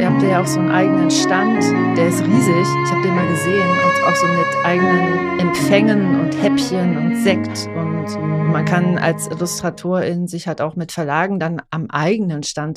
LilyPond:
<<
  \new Staff \with { instrumentName = "Cello" } { \time 3/4 \key cis \mixolydian \tempo 4 = 74 cis'16 eis'16 dis'4 fis'8 gis'16 fis'16 eis'16 dis'16 | eis'4 cis''2 | fis'8 eis'8 dis'8 cis'16 dis'16 cis'16 b16 ais8 | gis2~ gis8 r8 | }
  \new Staff \with { instrumentName = "Grand piano" } { \clef bass \time 3/4 \key cis \mixolydian cis,4 <cis' dis'>4 <ais,, cis' dis'>4 | cis,4 gis,2 | fis,4 cis2 | gis,4 dis2 | }
>>